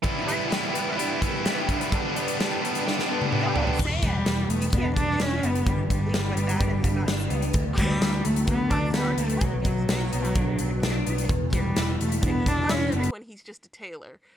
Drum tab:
CC |----------------|----------------|x---------------|----------------|
HH |x-x-x-x-x-x-x-xx|x-xxx-xx--------|--x-x-xxx-x-x-xx|x-x-x-xxx-x-x-xx|
SD |----o-------o---|----o---oo------|----o-------o---|----o-------o---|
T1 |----------------|-----------o----|----------------|----------------|
T2 |----------------|------------o---|----------------|----------------|
FT |----------------|--------------oo|----------------|----------------|
BD |o---------o---o-|o---------------|o-o-----o-o-----|o-o-----o-o-----|

CC |----------------|----------------|----------------|
HH |x-x-x-xxx-x-x-xx|x-x-x-xxx-x-x-xx|x-x-x-xxx-x-x-xx|
SD |----o-------o---|----o-------o---|----o-------o---|
T1 |----------------|----------------|----------------|
T2 |----------------|----------------|----------------|
FT |----------------|----------------|----------------|
BD |o-o-----o-o-----|o-o-----o-------|o-o-----o-o-----|